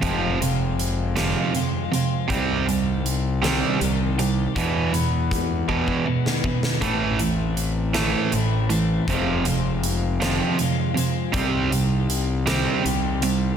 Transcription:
<<
  \new Staff \with { instrumentName = "Clean electric guitar" } { \clef bass \time 6/8 \key f \lydian \tempo 4. = 53 <f, c f aes c' f'>8 <f aes c' f'>4 <f, c f aes c' f'>8 <f aes c' f'>8 <f aes c' f'>8 | <c ees g c' g'>8 <g c' g'>4 <c ees g c' g'>8 <ees g c' g'>8 <g c' g'>8 | <e, b, e gis b e'>8 <e gis b e'>4 <e, b, e gis b e'>8 <e gis b e'>8 <e gis b e'>8 | <a, e a c' e'>8 <a c' e'>4 <a, e a c' e'>8 <e a c' e'>8 <a c' e'>8 |
<f, c f aes c' f'>8 <f aes c' f'>4 <f, c f aes c' f'>8 <f aes c' f'>8 <f aes c' f'>8 | <c ees g c' g'>8 <g c' g'>4 <c ees g c' g'>8 <ees g c' g'>8 <g c' g'>8 | }
  \new Staff \with { instrumentName = "Overdriven electric guitar" } { \clef bass \time 6/8 \key f \lydian <f, c f>8 <f, c>8 r8 <f, c f>8 <f, c>8 <f, c>8 | <c g c'>8 <c g>8 r8 <c g c'>8 <c g>8 <c g>8 | <e, b, e>8 <e, b,>8 r8 <e, b, e>8 <e, b,>8 <e, b,>8 | <a, e a>8 <a, e>8 r8 <a, e a>8 <a, e>8 <a, e>8 |
<f, c f>8 <f, c>8 r8 <f, c f>8 <f, c>8 <f, c>8 | <c g c'>8 <c g>8 r8 <c g c'>8 <c g>8 <c g>8 | }
  \new Staff \with { instrumentName = "Fingered electric bass" } { \clef bass \time 6/8 \key f \lydian f,,2 r4 | c,2 c,4 | e,2 r4 | a,,2 a,,4 |
f,,2 r4 | c,2 c,4 | }
  \new DrumStaff \with { instrumentName = "Drums" } \drummode { \time 6/8 <hh bd>8 hh8 hh8 <hh sn>8 hh8 hh8 | <hh bd>8 hh8 hh8 <hh sn>8 hh8 hh8 | <hh bd>8 hh8 <hh bd>8 bd16 bd8 sn16 bd16 sn16 | <hh bd>8 hh8 hh8 <hh sn>8 hh8 hh8 |
<hh bd>8 hh8 hh8 <hh sn>8 hh8 hh8 | <hh bd>8 hh8 hh8 <hh sn>8 hh8 hh8 | }
>>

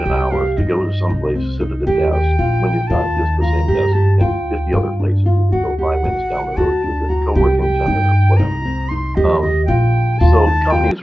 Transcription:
<<
  \new Staff \with { instrumentName = "Flute" } { \time 7/8 \key c \dorian \tempo 4 = 116 g''8 f''8 ees''4. r4 | g''8 g''4. a''4 bes''8~ | bes''8 a''8 g''4. r4 | fis''8 fis''4. a''4 bes''8 |
g''8 g''4. bes''4 c'''8 | ees''8 ees''8 g''4 a''4 g''8 | }
  \new Staff \with { instrumentName = "Nylon-string guitar" } { \time 7/8 \key c \dorian g'8 g'8 ees'4 ees'8 c'8 ees'8 | g'8 g'8 f'4 f'8 ees'8 f'8 | g'8 g'8 f'4 f'8 d'8 f'8 | fis'8 g'8 fis'4 fis'8 d'8 fis'8 |
g'8 g'8 ees'4 ees'8 c'8 ees'8 | g'8 g'8 f'4 f'8 ees'8 f'8 | }
  \new Staff \with { instrumentName = "Upright bass" } { \clef bass \time 7/8 \key c \dorian c,4 g,4 c,4. | ees,4 bes,,4 ees,4. | g,4 d,4 g,4. | d,4 a,,4 d,4. |
c,4 g,4 c,4. | ees,4 bes,,4 ees,4. | }
>>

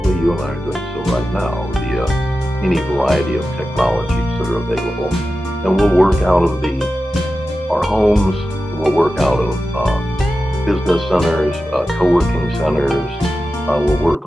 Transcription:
<<
  \new Staff \with { instrumentName = "String section" } { \time 6/8 \key c \dorian \tempo 4. = 59 << { d'''2.~ | d'''2.~ | d'''2. | d'''2.~ |
d'''2.~ | d'''2. | d'''2. | } \\ { <bes g'' a''>2. | <c'' ees''>2. | <bes' d'' f''>2. | <c'' ees'' g''>2. |
<bes a''>2. | <ees' c''>2. | <bes d'' f''>2. | } >> }
  \new Staff \with { instrumentName = "Clean electric guitar" } { \time 6/8 \key c \dorian a'4 f'4. g'8 | g'4 bes'8 c''4 bes'8~ | bes'4 f'4. g'8~ | g'8. bes'16 c''8 c''4 bes'8~ |
bes'4 g'4. a'8 | a'4 c''8 d''4 bes'8~ | bes'4 g'8 a'4. | }
  \new Staff \with { instrumentName = "Grand piano" } { \time 6/8 \key c \dorian g8 d'8 g8 d'8 g8 d'8 | c8 g8 ees'8 g8 c8 ees'8 | bes8 bes8 bes8 bes8 bes8 bes8 | c'8 c'8 c'8 c'8 c'8 c'8 |
g8 d'8 g8 d'8 g8 d'8 | c8 g8 ees'8 g'8 ees'8 g'8 | bes8 f'8 bes8 f'8 bes8 f'8 | }
  \new Staff \with { instrumentName = "Fingered electric bass" } { \clef bass \time 6/8 \key c \dorian g,,4. bes,,4 bes,,8 | c,4. ees,4 a,,8 | bes,,4. d,4 bes,,8 | c,4. ees,4 f,,8 |
g,,4. bes,,4 bes,,8 | c,4. ees,4 a,,8 | bes,,4. d,4 f,,8 | }
  \new DrumStaff \with { instrumentName = "Drums" } \drummode { \time 6/8 <hh bd>8 hh8 hh8 <hh sn>8 hh8 <hh bd>8 | <hh bd>8 hh8 hh8 <hh sn>8 <hh sn>8 hh8 | <hh bd>8 hh8 hh8 <hh sn>8 hh8 <hh bd>8 | <hh bd>8 hh8 hh8 <hh sn>8 <hh sn>8 hh8 |
<hh bd>8 hh8 hh8 <hh sn>8 hh8 <hh bd>8 | <hh bd>8 hh8 hh8 <hh sn>8 hh8 hh8 | <hh bd>8 hh8 hh8 <hh sn>8 hh8 <hh bd>8 | }
>>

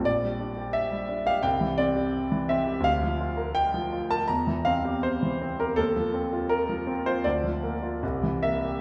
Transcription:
\new Staff \with { instrumentName = "Grand piano" } { \time 4/4 \key c \mixolydian \tempo 4 = 82 << { d''4 e''8. f''16 g''8 d''4 e''8 | f''4 g''8. a''16 bes''8 f''8 c''8. bes'16 | a'4 bes'8. c''16 d''4. e''8 | } \\ { bes,,16 g16 d'16 g'8 g16 d'16 g'16 c,16 e16 c'16 g'8 e16 c'16 g'16 | d,16 f16 f'16 bes'8 f16 f'16 bes'16 e,16 e16 c'16 g'8 e16 c'16 g'16 | ees,16 f16 c'16 f'8 f16 c'16 f'16 d,16 f16 bes16 f'16 c,16 e16 bes16 g'16 | } >> }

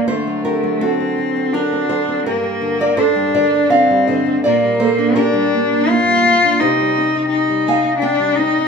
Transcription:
<<
  \new Staff \with { instrumentName = "Cello" } { \time 3/4 \key g \minor \tempo 4 = 83 a4 c'4 d'4 | bes4 d'4 c'4 | bes4 d'4 f'4 | \key c \minor ees'4 ees'4 d'8 ees'8 | }
  \new Staff \with { instrumentName = "Nylon-string guitar" } { \time 3/4 \key g \minor << { <a' c''>8 <g' bes'>8 <fis' a'>4 <fis' bes'>8 <a' c''>8 | <g' bes'>8. <bes' d''>16 <a' c''>8 <bes' d''>8 <d'' f''>8 <c'' ees''>8 | <bes' d''>8 <a' c''>8 <g' bes'>4 r4 | \key c \minor <g' c''>4. <f'' aes''>8 <ees'' g''>4 | } \\ { d16 fis16 c'16 fis8 c'16 fis16 c'16 fis16 c'16 fis16 c'16 | g,16 g16 d16 d'8 g16 d16 d'16 d16 g16 d16 d'16 | bes,16 g16 bes16 d'8 g16 bes16 d'16 bes16 g16 bes16 d'16 | c16 g16 c'16 ees'8 g16 c'16 ees'16 c'16 g16 c'16 ees'16 | } >> }
>>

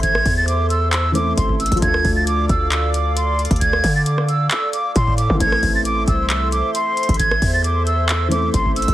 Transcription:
<<
  \new Staff \with { instrumentName = "Flute" } { \time 4/4 \key a \minor \tempo 4 = 134 gis'''8. a'''16 d'''8 e'''8 e'''8 d'''8 c'''8 e'''8 | gis'''8. a'''16 d'''8 e'''8 e'''8 d'''8 c'''4 | gis'''8. a'''16 d'''8 e'''8 e'''8 d'''8 c'''8 d'''8 | gis'''8. a'''16 d'''8 e'''8 e'''8 d'''8 c'''4 |
gis'''8. a'''16 d'''8 e'''8 e'''8 d'''8 c'''8 e'''8 | }
  \new Staff \with { instrumentName = "Analog synth pad" } { \time 4/4 \key a \minor << { <c'' e'' c'''>1 | <d'' f'' d'''>1~ | <d'' f'' d'''>1 | <c'' e'' c'''>1~ |
<c'' e'' c'''>1 | } \\ { a'1~ | a'1~ | a'1 | a'1~ |
a'1 | } >> }
  \new Staff \with { instrumentName = "Grand piano" } { \time 4/4 \key a \minor <e a c' e' a'>2~ <e a c' e' a'>8 <e a c' e' a'>4. | <f a d' f' a'>1~ | <f a d' f' a'>1 | <e a c' e' a'>1~ |
<e a c' e' a'>2~ <e a c' e' a'>8 <e a c' e' a'>4. | }
  \new Staff \with { instrumentName = "808-style bass" } { \clef bass \time 4/4 \key a \minor a,,8 e,2~ e,8 a,,8. a,,16 | d,8 d,4 d,2~ d,16 d,16~ | d,8 d4. r4 a,8. d16 | a,,8 a,,4 c,4~ c,16 r4 a,,16~ |
a,,8 e,2~ e,8 a,,8. a,,16 | }
  \new DrumStaff \with { instrumentName = "Drums" } \drummode { \time 4/4 <hh bd>16 ss16 <hho bd>8 hh8 hh8 <hc hh>8 hh8 <hh bd>16 bd16 hh32 hh32 <hh bd>32 hh32 | <hh bd>16 ss16 <hho bd>8 hh8 <hh bd>8 <hc hh>8 hh8 hh8 hh32 hh32 <hh bd>32 hh32 | <hh bd>16 ss16 <hho bd>8 hh16 ss16 hh8 <hc hh>8 hh8 <hh bd>16 bd16 hh16 bd16 | <hh bd>16 ss16 <hho bd>8 hh8 <hh bd>8 <hc hh>8 hh8 hh8 hh32 hh32 <hh bd>32 hh32 |
<hh bd>16 ss16 <hho bd>8 hh8 hh8 <hc hh>8 hh8 <hh bd>16 bd16 hh32 hh32 <hh bd>16 | }
>>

